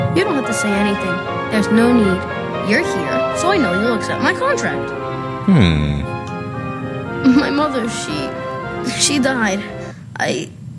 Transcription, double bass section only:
0.22 0.30 C#2 medium
0.47 0.55 C#2 medium
0.73 0.81 D#2 medium
0.98 1.06 D#2 medium
1.25 1.33 F1 medium
1.52 1.60 F1 medium
1.76 2.25 F1 medium
2.29 2.79 F1 medium
2.80 3.31 E1 medium
3.32 3.82 F1 medium
3.84 4.36 G#1 medium
4.37 4.91 A#1 soft
4.92 5.47 C2 medium
5.49 6.03 C3 medium
6.02 6.10 F1 soft
6.29 6.37 F1 soft
6.55 6.63 D#2 soft
6.80 6.88 D#2 soft
7.06 7.14 C#2 medium
7.33 7.41 C#2 medium
7.59 7.67 C#2 medium
7.84 7.92 C#2 medium
8.10 8.18 C2 medium
8.36 8.44 C2 medium
8.62 8.70 C#2 soft
8.89 8.97 C#2 soft
9.16 9.24 C2 soft
9.42 9.50 C2 soft
9.68 9.76 C2 soft

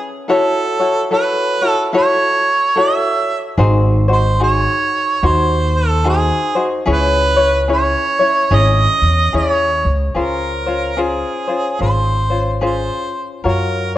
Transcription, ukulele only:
0.00 0.29 C#4 medium
0.00 0.29 E4 medium
0.00 0.27 G#4 medium
0.00 0.28 B4 medium
0.28 0.80 E4 medium
0.28 0.79 F#4 medium
0.28 0.79 A4 medium
0.28 0.78 C#5 medium
0.79 1.10 E4 soft
0.79 1.11 F#4 medium
0.79 1.10 C#5 soft
1.11 1.62 E4 medium
1.11 1.61 F#4 medium
1.11 1.62 A4 medium
1.11 1.60 C#5 medium
1.61 1.92 E4 soft
1.61 1.93 F#4 soft
1.61 1.92 C#5 medium
1.93 2.75 E4 medium
1.93 2.77 F#4 medium
1.93 2.74 A4 medium
1.93 2.76 C#5 medium
2.76 3.58 E4 medium
2.76 3.58 F#4 medium
2.76 3.58 A4 medium
2.76 3.57 C#5 medium
3.58 4.09 D#4 medium
3.58 4.08 F#4 medium
3.58 4.09 G#4 medium
3.58 4.07 C5 loud
4.08 4.39 D#4 soft
4.08 4.40 F#4 medium
4.08 4.39 C5 medium
4.40 5.22 D#4 medium
4.40 5.22 F#4 medium
4.40 5.26 G#4 medium
5.23 6.04 D#4 medium
5.23 6.04 F#4 medium
5.23 6.05 C5 medium
6.04 6.56 D#4 medium
6.04 6.55 F#4 medium
6.04 6.56 G#4 medium
6.04 6.54 C5 medium
6.55 6.86 D#4 soft
6.55 6.86 F#4 medium
6.55 6.86 C5 soft
6.85 7.38 C#4 medium
6.85 7.37 E4 medium
6.85 7.37 G#4 medium
6.85 7.35 C#5 medium
7.37 7.67 C#4 soft
7.37 7.68 E4 soft
7.37 7.68 C#5 medium
7.68 8.20 C#4 medium
7.68 8.19 E4 medium
7.68 8.20 G#4 medium
7.68 8.18 C#5 medium
8.19 8.50 C#4 soft
8.19 8.50 E4 soft
8.19 8.51 C#5 medium
8.51 9.33 C#4 medium
8.51 9.33 E4 medium
8.51 9.32 G#4 medium
8.51 9.34 C#5 medium
9.32 10.15 C#4 medium
9.32 10.15 E4 medium
9.32 10.14 G#4 medium
9.32 10.15 C#5 medium
10.14 10.67 C#4 medium
10.14 10.66 F4 medium
10.14 10.66 G#4 medium
10.14 10.65 C5 medium
10.66 10.96 C#4 soft
10.66 10.97 F4 soft
10.66 10.97 C5 soft
10.97 11.48 C#4 medium
10.97 11.48 F4 medium
10.97 11.49 G#4 medium
10.97 11.46 C5 medium
11.47 11.79 C#4 soft
11.47 11.79 F4 soft
11.47 11.79 C5 soft
11.79 12.31 C#4 medium
11.79 12.30 F4 medium
11.79 12.31 G#4 medium
11.79 12.29 C5 medium
12.30 12.60 C#4 soft
12.30 12.61 F4 soft
12.30 12.61 C5 soft
12.61 13.44 C#4 medium
12.61 13.44 F4 medium
12.61 13.43 G#4 medium
12.61 13.45 C5 medium
13.44 13.96 F4 medium
13.44 13.95 F#4 medium
13.44 13.96 A#4 medium
13.44 13.94 C#5 medium

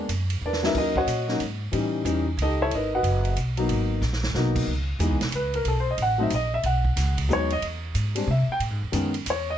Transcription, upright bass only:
0.09 0.41 F#2 medium
0.41 0.74 E2 medium
0.75 1.06 D#2 medium
1.07 1.39 A#2 medium
1.40 1.72 G#2 medium
1.72 2.04 A2 medium
2.05 2.37 E2 medium
2.37 2.70 C#2 medium
2.70 3.02 G#1 medium
3.03 3.35 F#1 medium
3.36 3.68 B1 medium
3.69 4.01 G#1 medium
4.02 4.33 A#1 medium
4.34 4.66 B1 medium
4.67 4.99 C#2 medium
4.99 5.10 E2 medium
5.10 5.20 C#2 soft
5.21 5.31 B1 medium
5.32 5.64 C#2 medium
5.64 5.97 B1 medium
5.98 6.30 A1 medium
6.31 6.63 A#1 medium
6.64 6.96 B1 medium
6.96 7.28 C#2 medium
7.29 7.61 D#2 medium
7.62 7.94 E2 medium
7.94 8.27 G#2 medium
8.27 8.47 C3 medium
8.48 muted upright bass stroke soft
8.59 8.70 A2 medium
8.70 8.81 G#2 soft
8.82 8.92 E2 medium
8.93 9.25 F#2 medium
9.26 9.58 E2 medium

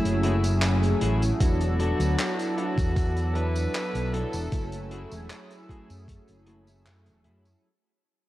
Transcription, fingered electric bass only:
0.05 0.92 F#1 medium
1.02 1.28 A1 loud
1.41 1.89 E1 loud
2.00 2.12 D2 loud
2.78 3.65 E2 loud
3.95 4.20 B1 medium
4.34 4.46 E1 medium
4.52 5.01 F#1 medium
5.12 5.24 E1 loud
5.90 6.15 F#2 loud
6.29 6.85 F#1 medium
6.86 7.08 F#2 loud
7.06 7.26 E1 medium
7.25 7.52 F#2 medium

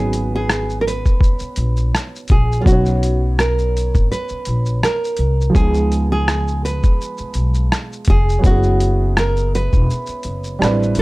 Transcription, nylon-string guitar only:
0.00 0.34 G#4 medium
0.36 0.81 G#4 medium
0.81 0.86 A#4 medium
0.87 1.90 B4 medium
2.31 2.61 G#4 medium
2.61 2.66 F4 medium
2.67 3.41 F#4 medium
3.40 4.07 A#4 medium
4.12 4.84 B4 loud
4.84 5.55 A#4 medium
5.56 6.07 G#4 medium
6.12 6.64 G#4 medium
6.65 7.68 B4 medium
8.10 8.42 G#4 loud
8.46 9.13 F#4 medium
9.19 9.51 A#4 loud
9.55 10.99 B4 loud

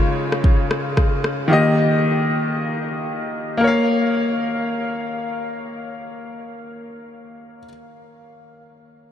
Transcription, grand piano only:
0.00 1.45 C#3 medium
0.00 1.46 G#3 medium
0.00 1.50 F4 medium
0.00 1.48 C#5 medium
1.48 3.57 D#3 medium
1.48 3.56 A#3 medium
1.48 3.59 G4 medium
1.53 3.60 D#5 medium
3.57 7.59 A#3 medium
3.57 7.63 A#4 medium
3.64 7.66 C#5 medium
3.64 7.69 F5 medium

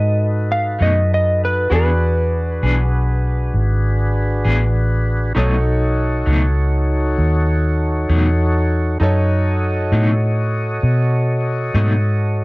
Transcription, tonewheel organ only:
0.00 1.68 D#4 medium
0.00 1.68 F#4 medium
0.00 1.68 A4 medium
0.00 1.68 B4 medium
1.71 5.33 D4 medium
1.71 5.33 F#4 medium
1.71 5.33 G#4 medium
1.71 5.33 B4 medium
5.37 8.98 D#4 medium
5.37 8.98 F#4 medium
5.37 8.98 A4 medium
5.37 8.98 C#5 medium
9.00 12.44 F#4 medium
9.00 12.44 A4 medium
9.00 12.44 C#5 medium
9.00 12.44 D#5 medium

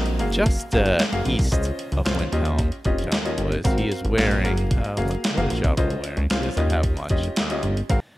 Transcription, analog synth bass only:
0.00 0.21 A#1 loud
0.20 0.57 F#1 medium
0.73 0.92 F#1 loud
1.12 1.22 F#1 medium
1.26 1.35 A#1 medium
1.39 1.48 C2 medium
1.52 1.71 C#2 medium
1.92 2.01 C#2 medium
2.05 2.24 C2 medium
2.32 2.70 D#2 loud
2.85 3.04 F1 medium
3.38 3.57 G1 medium
3.65 3.84 G#1 medium
4.04 4.14 G#1 loud
4.18 4.46 A#1 loud
4.44 4.82 F#1 loud
4.97 5.16 F#1 medium
5.37 5.47 F#1 medium
5.51 5.60 A#1 medium
5.64 5.73 C2 medium
5.77 5.96 C#2 loud
6.17 6.26 C#2 medium
6.30 6.49 C2 loud
6.57 6.94 D#2 medium
7.10 7.29 F1 medium
7.63 7.82 G1 medium
7.89 8.00 G#1 medium

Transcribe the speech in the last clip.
just uh, east of Windhelm. Ja Rule is. He is wearing uh, what? What is Ja Rule wearing? He doesn't have much. Um,